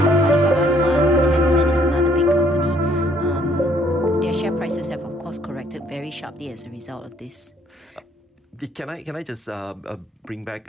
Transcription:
Already playing: string section G2 D3 A3 B3 D4 F4
0.06 felt piano E5
0.29 felt piano D5
0.51 string section D2 C4, felt piano C5
0.95 felt piano D5
1.17 felt piano C5
2.27 string section F2 D3 A3, felt piano D5
3.59 felt piano C5
3.82 felt piano B4
4.04 felt piano A4
4.48 felt piano B4
4.70 felt piano C5
5.80 string section G2 B3 D4 F4, felt piano F5
7.12 felt piano E5
7.35 felt piano D5
7.57 string section D2 C4 F4, felt piano C5
8.00 felt piano D5
8.23 felt piano C5

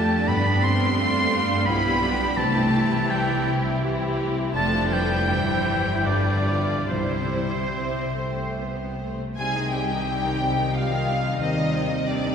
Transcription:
Already playing: double bass section F2, harp F2 F4 A4 D5 F5, cello section A3, viola section A3 D4, violin section G4 A5, oboe A5
0.05 harp A3
0.28 double bass section G2, timpani G2, harp G2, viola section B3, cello section B3, oboe B5, violin section B5
0.52 harp B3
0.62 cello section C4, violin section C6, oboe C6
0.75 harp F4
0.97 viola section A3 D4, violin section F4, harp D5
1.20 harp B4
1.44 harp F5
1.65 double bass section B1, viola section G3 E4, cello section B3, violin section G4 B5, harp B4, oboe B5
1.90 harp F4
2.03 viola section D4
2.14 harp B3
2.36 double bass section C2, harp C3, timpani C3, viola section E3 C4, cello section A3, violin section G4 A5, oboe A5
2.60 harp C4
2.74 viola section E4
2.84 harp E4
3.09 cello section G3, violin section G4 G5, harp C5, oboe G5
3.34 harp E4
3.58 harp E5
3.83 viola section E3 G4, violin section E4, harp C5
4.08 harp E4
4.32 harp C4
4.55 double bass section F1, harp F2, viola section F3 D4, cello section A3, violin section A4 A5, oboe A5
4.80 harp A3
4.92 cello section G3, violin section B4 G5, oboe G5
5.04 harp D4 D5
5.29 double bass section G1, harp G2, viola section E3 E4, violin section C5
5.54 harp C4
5.80 harp G4 E5
6.06 harp G2, cello section D3, viola section G3 F4, violin section B4 D5, oboe D5
6.34 harp B3
6.61 harp G4 F5
6.89 double bass section C2, harp C3, cello section C3, timpani C3, viola section G3 E4, oboe C5, violin section C5
7.18 harp C4
7.48 harp G4
7.74 viola section C4, harp E5
8.03 harp C5
8.18 viola section A3
8.31 harp G5
8.59 viola section B3, harp C5
8.87 harp G4
9.02 viola section A3
9.14 harp C4
9.38 double bass section C2, cello section C2, harp C3, french horn section G3 D#4, viola section G3 C4, violin section G#4 G#5
9.55 viola section D#3 D#4
9.61 harp C4
9.73 viola section G3 C4, violin section G4 G5
9.84 harp D#5
9.90 viola section D#3 D#4
10.07 viola section G3 C4, harp C5
10.25 viola section D#3 D#4
10.29 harp G5
10.41 viola section G3 C4
10.52 harp C5
10.58 viola section D#3 D#4
10.74 viola section G3 C4, violin section F4 F5, harp D#5
10.91 viola section D#3 D#4
10.96 harp G4
11.07 viola section G3 C4
11.18 harp C4
11.24 viola section D#3 D#4
11.40 double bass section D#2, cello section D#2, harp D#3, viola section D#3 C4, french horn section C4, violin section D#4 D#5
11.57 viola section G3 D#4
11.62 harp C4
11.74 viola section D#3 C4
11.85 harp C5
11.91 viola section G3 D#4
12.07 viola section D#3 C4, violin section D4 D5, harp G4
12.24 viola section G3 D#4
12.29 harp G5

